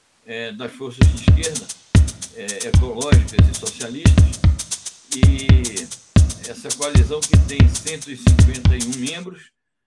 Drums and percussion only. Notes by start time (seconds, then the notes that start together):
1.01 kick, cabasa
1.17 cabasa
1.28 kick
1.43 cabasa
1.55 cabasa
1.69 cabasa
1.95 kick, cabasa
2.08 cabasa
2.22 cabasa
2.49 cabasa
2.61 cabasa
2.74 kick, cabasa
3.01 cabasa
3.12 kick, cabasa
3.28 cabasa
3.39 kick
3.54 cabasa
3.66 cabasa
3.80 cabasa
4.06 kick, cabasa
4.18 kick, cabasa
4.33 cabasa
4.44 kick
4.59 cabasa
4.71 cabasa
4.86 cabasa
5.12 cabasa
5.23 kick, cabasa
5.39 cabasa
5.49 kick
5.65 cabasa
5.77 cabasa
5.91 cabasa
6.16 kick, cabasa
6.30 cabasa
6.44 cabasa
6.70 cabasa
6.82 cabasa
6.95 kick, cabasa
7.22 cabasa
7.34 kick, cabasa
7.49 cabasa
7.60 kick
7.75 cabasa
7.87 cabasa
8.01 cabasa
8.27 kick, cabasa
8.39 kick, cabasa
8.54 cabasa
8.65 kick
8.80 cabasa
8.92 cabasa
9.07 cabasa